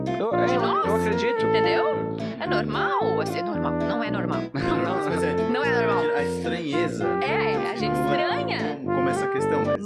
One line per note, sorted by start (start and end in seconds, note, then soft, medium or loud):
0.00 0.13 C2 medium
0.06 0.18 A3 medium
0.06 0.18 C4 medium
0.06 0.18 F4 medium
0.32 0.66 A#1 loud
0.32 0.62 F4 medium
0.58 0.71 A#3 medium
0.58 0.70 D4 soft
0.58 0.71 F4 medium
0.58 0.82 G4 medium
0.83 1.19 F2 medium
0.83 1.14 A4 medium
1.12 1.24 A#3 medium
1.12 1.24 D4 medium
1.12 1.24 F4 medium
1.12 1.37 A#4 medium
1.36 1.73 A1 medium
1.36 2.21 A4 loud
1.64 1.77 A3 soft
1.64 1.77 D4 soft
1.64 1.77 F4 medium
1.92 2.28 A1 medium
2.20 2.32 A3 medium
2.20 2.32 C#4 medium
2.20 2.32 E4 medium
2.46 2.81 D2 medium
2.46 2.59 F4 medium
2.73 2.85 A3 medium
2.73 2.86 D4 medium
2.73 2.86 F4 medium
2.73 3.02 G4 medium
3.00 3.35 A1 medium
3.00 3.23 A4 medium
3.22 3.32 G4 medium
3.26 3.38 A3 medium
3.26 3.39 D4 medium
3.26 3.39 F4 medium
3.30 3.54 F4 medium
3.52 3.88 E2 medium
3.52 4.34 D4 medium
3.80 3.92 G#3 medium
3.80 3.92 B3 soft
3.80 3.92 E4 medium
4.07 4.40 B1 medium
4.32 4.44 G#3 medium
4.32 4.44 B3 medium
4.32 4.44 E4 medium
4.57 4.92 A1 medium
4.57 4.84 F4 medium
4.85 4.96 A3 medium
4.85 4.97 C#4 soft
4.85 4.96 E4 medium
4.85 5.12 G4 medium
5.10 5.45 F2 medium
5.10 5.65 A4 medium
5.38 5.49 A3 medium
5.38 5.50 C#4 medium
5.38 5.50 E4 medium
5.63 5.98 A#1 medium
5.63 6.47 A#4 loud
5.92 6.03 A#3 medium
5.92 6.03 D4 soft
5.92 6.03 F4 medium
6.18 6.53 F2 medium
6.44 6.57 A#3 medium
6.44 6.57 D4 medium
6.44 6.57 F4 medium
6.71 7.07 A#1 medium
6.71 6.86 F4 medium
7.01 7.12 A#3 soft
7.01 7.12 D4 soft
7.01 7.12 F4 medium
7.01 7.29 G4 medium
7.26 7.60 C#2 medium
7.26 7.59 A4 medium
7.53 7.65 A#3 medium
7.53 7.65 D4 medium
7.53 7.66 F4 medium
7.57 7.73 G4 medium
7.73 7.82 G4 medium
7.78 8.13 D2 medium
7.78 8.62 F4 medium
8.07 8.18 A3 medium
8.07 8.18 D4 soft
8.07 8.19 F4 medium
8.30 8.65 A1 medium
8.59 8.71 A3 medium
8.59 8.71 D4 medium
8.59 8.71 F4 medium
8.83 9.18 G1 medium
8.88 9.18 F4 loud
9.10 9.23 A3 medium
9.10 9.23 D4 medium
9.10 9.23 G4 medium
9.16 9.40 G4 medium
9.37 9.72 G1 medium
9.37 9.65 A4 medium
9.64 9.76 A3 medium
9.64 9.76 D4 medium
9.64 9.76 G4 medium
9.64 9.76 D5 loud